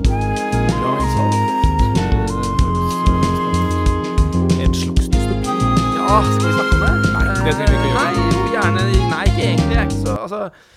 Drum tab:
HH |xxxxx-oxxxxxx-xx|xxxxx-xxx-xxxxxx|x-xxxxxxx-xxx-xx|x-xxxxxxxxxxx-xx|
SD |----o-------o---|----o----o--o---|----o----o--o---|----o----o--o---|
BD |o---------oo-o--|o--o----o-o--o-o|o---------oo-o--|o-------o-o--o--|